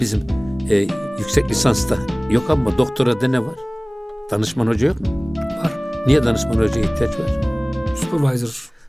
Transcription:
Already playing: A3 B3 G4 E5
0.14 C#2, kick, closed hi-hat
0.28 C2 G3 B3 D4 E4, kick, closed hi-hat
0.60 closed hi-hat
0.74 muted fingered electric bass stroke, snare, closed hi-hat
0.89 D5, snare, closed hi-hat
1.18 C5, muted fingered electric bass stroke, closed hi-hat
1.33 B1, kick, closed hi-hat
1.48 G3 B3 D4 E4 B4, closed hi-hat
1.63 closed hi-hat
1.78 B1, kick, closed hi-hat
1.94 closed hi-hat
2.08 C2 A4, snare, closed hi-hat
2.23 closed hi-hat
2.37 open hi-hat
2.52 F2, kick, closed hi-hat
2.67 G#4, kick, snare
2.96 B4
3.56 A4
3.86 G#4
4.47 snare
4.60 high tom
4.75 mid tom
4.90 floor tom
5.03 D2 F#3 A3 C#4 E4, kick, closed hi-hat
5.35 E5, closed hi-hat
5.50 muted fingered electric bass stroke, snare, closed hi-hat
5.64 D5, snare, closed hi-hat
5.93 muted fingered electric bass stroke, closed hi-hat
6.08 C#2, kick, closed hi-hat
6.22 F#3 A3 C#4 E4 E5, closed hi-hat
6.38 closed hi-hat
6.53 C#2 C#5, kick, closed hi-hat
6.68 closed hi-hat
6.83 D2 D5, snare, closed hi-hat
6.98 closed hi-hat
7.12 C#5, open hi-hat
7.27 D2, kick, closed hi-hat
7.40 C2 A3 A#3 D4 E4, kick, closed hi-hat
7.44 C5
7.73 C5, closed hi-hat
7.86 muted fingered electric bass stroke, kick, snare, closed hi-hat
8.02 A4, snare, closed hi-hat

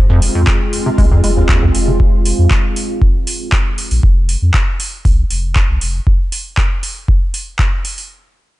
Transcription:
Already playing: F1 G#3 C4 F4
0.10 F2
0.22 open hi-hat
0.35 F2
0.47 kick, clap
0.73 open hi-hat
0.86 C3
0.98 C2 G#3, kick, open hi-hat
1.11 F2
1.24 F1 G#3, open hi-hat
1.37 D#2
1.49 D#2, kick, clap
1.62 C2 F2
1.75 F1, open hi-hat
1.88 C3
2.00 kick
2.25 open hi-hat
2.39 F2
2.51 kick, clap
2.76 open hi-hat
3.02 kick
3.27 open hi-hat
3.52 kick, clap
3.78 open hi-hat
3.91 A#1, open hi-hat
4.03 F1, kick
4.29 open hi-hat
4.42 F2
4.54 kick, clap
4.80 open hi-hat
5.05 C2, kick, open hi-hat
5.30 F1, open hi-hat
5.56 kick, clap
5.69 C2
5.81 F1, open hi-hat
6.07 kick
6.32 open hi-hat
6.57 kick, clap
6.83 open hi-hat
7.08 kick
7.34 open hi-hat
7.59 kick, clap
7.85 open hi-hat
7.98 open hi-hat

